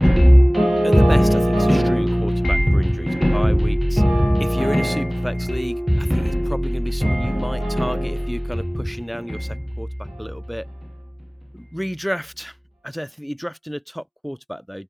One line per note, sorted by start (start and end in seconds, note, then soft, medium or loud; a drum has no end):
0.00 0.16 D#1 medium
0.00 0.14 C4 loud
0.00 snare loud
0.16 0.37 C2 loud
0.16 0.90 F4 loud
0.16 closed hi-hat medium
0.55 0.89 F3 medium
0.55 0.90 G#3 medium
0.55 closed hi-hat medium
0.59 0.91 D#4 loud
0.76 closed hi-hat soft
0.92 2.42 A#1 loud
0.92 1.48 G#3 medium
0.92 1.49 A#3 medium
0.92 1.66 F4 loud
0.92 kick loud
0.92 closed hi-hat medium
0.97 1.50 D4 loud
1.15 snare soft
1.30 closed hi-hat medium
1.53 1.87 G#3 medium
1.53 1.88 A#3 medium
1.53 1.89 D4 medium
1.53 closed hi-hat soft
1.69 2.42 F4 medium
1.69 snare loud
1.69 closed hi-hat medium
2.07 closed hi-hat medium
2.29 closed hi-hat soft
2.45 2.65 F1 medium
2.45 3.18 C4 medium
2.45 closed hi-hat medium
2.67 kick medium
2.83 closed hi-hat medium
3.06 snare soft
3.21 3.94 F1 medium
3.21 3.94 F4 loud
3.21 snare loud
3.21 closed hi-hat medium
3.43 kick medium
3.59 closed hi-hat medium
3.81 closed hi-hat soft
3.96 5.46 A#1 loud
3.96 4.51 G#3 medium
3.96 4.52 A#3 medium
3.96 4.53 D4 loud
3.96 4.69 F4 medium
3.96 kick loud
3.96 closed hi-hat medium
4.19 kick loud
4.35 closed hi-hat medium
4.56 4.90 G#3 medium
4.56 4.91 A#3 medium
4.56 4.92 D4 medium
4.56 snare soft
4.73 5.46 C4 loud
4.73 snare loud
4.73 closed hi-hat medium
5.11 closed hi-hat medium
5.49 6.22 F4 loud
5.49 closed hi-hat medium
5.87 6.07 D2 loud
5.87 kick medium
5.87 open hi-hat medium
6.09 6.23 G#1 medium
6.09 snare loud
6.25 6.98 F1 medium
6.25 6.98 F4 medium
6.25 closed hi-hat medium
6.63 closed hi-hat medium
6.86 closed hi-hat soft
7.01 8.50 F1 loud
7.01 7.55 F3 medium
7.01 7.56 G#3 medium
7.01 7.74 C4 loud
7.01 7.57 D#4 loud
7.01 kick loud
7.01 closed hi-hat medium
7.24 snare soft
7.39 closed hi-hat medium
7.60 7.94 F3 medium
7.60 7.95 G#3 medium
7.60 7.96 D#4 medium
7.60 closed hi-hat soft
7.77 8.50 F4 loud
7.77 snare loud
7.77 closed hi-hat medium
8.16 closed hi-hat medium
8.37 closed hi-hat soft
8.53 8.72 F2 loud
8.53 9.26 F4 medium
8.53 closed hi-hat medium
8.75 kick medium
8.91 closed hi-hat medium
9.14 snare soft
9.29 10.02 C2 medium
9.29 10.01 C4 loud
9.29 snare loud
9.29 closed hi-hat loud
9.51 kick medium
9.68 closed hi-hat medium
9.90 closed hi-hat soft
10.04 11.97 C2 loud
10.04 10.59 G3 medium
10.04 10.60 C4 medium
10.04 10.77 F4 medium
10.04 10.61 F4 loud
10.04 kick loud
10.04 closed hi-hat medium
10.27 kick medium
10.44 closed hi-hat medium
10.64 10.98 G3 medium
10.64 10.99 C4 medium
10.64 11.00 F4 loud
10.64 snare soft
10.81 11.54 F4 medium
10.81 snare loud
10.81 closed hi-hat medium
11.19 snare loud
11.19 closed hi-hat medium
11.40 snare loud
11.40 closed hi-hat medium
11.57 12.29 C4 loud
11.57 snare loud
11.57 closed hi-hat medium
11.79 snare loud
11.79 closed hi-hat medium
11.95 12.14 G1 medium
12.17 12.68 C2 medium
12.17 closed hi-hat medium
12.33 13.05 F4 loud
12.33 snare loud
12.33 closed hi-hat medium
12.70 13.05 G1 medium
12.70 13.05 G3 loud
12.70 13.05 C4 medium
12.70 13.06 F4 loud
12.70 closed hi-hat medium
12.93 closed hi-hat soft